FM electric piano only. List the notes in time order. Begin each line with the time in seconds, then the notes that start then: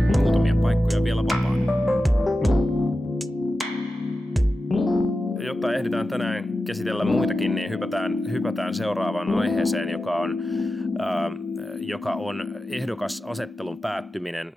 Already playing: B3 D4 E4
0.09 G3 A3
0.14 C4 B4
0.19 D4
0.25 E4
1.68 D5
1.88 C5
2.26 G4
2.41 D3 G#3
2.46 B3 C#4
2.51 F4
4.71 F#3 G#3
4.76 A#3 C#4
4.81 D#4
4.87 F4
7.02 F#3 G#3
7.07 B3 D4
7.11 D#4
7.18 E4
9.27 G3
9.32 A3
9.37 B3
9.42 C4
9.47 E4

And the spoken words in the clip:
Muutamia paikkoja vielä vapaana. Jotta ehditään tänään käsitellä muitakin, niin hypätään, hypätään seuraavaan aiheeseen, joka on joka on ehdokasasettelun päättyminen.